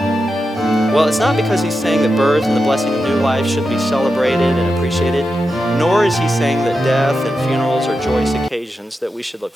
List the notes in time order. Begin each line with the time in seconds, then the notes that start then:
Already playing: D4 A#4 D5 A5
0.00 G2 A#3 D5
0.28 A#3 D4 D5 G5
0.55 D4 A4 C5 F#5
0.59 A2 A3 D4
0.89 A3 D4 C5 D5
1.20 A2 A3 D4 C5 F#5
1.35 G5
1.50 A3 D4 C5 F#5
1.81 A2 A3 D4 C5 D5
2.12 A3 D4 C5
2.43 A2 A3 D4 C5 F#5
2.73 A3 D4 C5 D#5
3.02 G2 A#3 D4 A#4 D5
3.06 G2 A#4
3.20 C5
3.34 A#3 D4 A#4
3.65 G2 A#3 D4 A#4 D#5
3.96 A#3 D4 A#4 D5
4.25 F2 F3 F4 A4 C5
4.29 F2
4.42 C5
4.58 F3 F4 A4
4.88 F2 F3 F4 A4
5.19 F3 F4 A4
5.47 D4 F4 A#4 D5
5.51 A#2 F3 A#4
5.81 F3 F4 A#4 A5
6.12 A#2 F3 F4 A#4 G5
6.43 F3 F4 A#4 F5
6.72 D#3 C4 D#4 G4 D#5
6.76 C3
7.04 D#3 C4 G4 D5
7.37 C3 D#3 C4 G4 D#5
7.52 F5
7.69 D#3 C4 G4
7.85 G5
7.98 D3 A3 D4 F#4
8.02 D2 A3 F#5
8.33 D3 A3 D4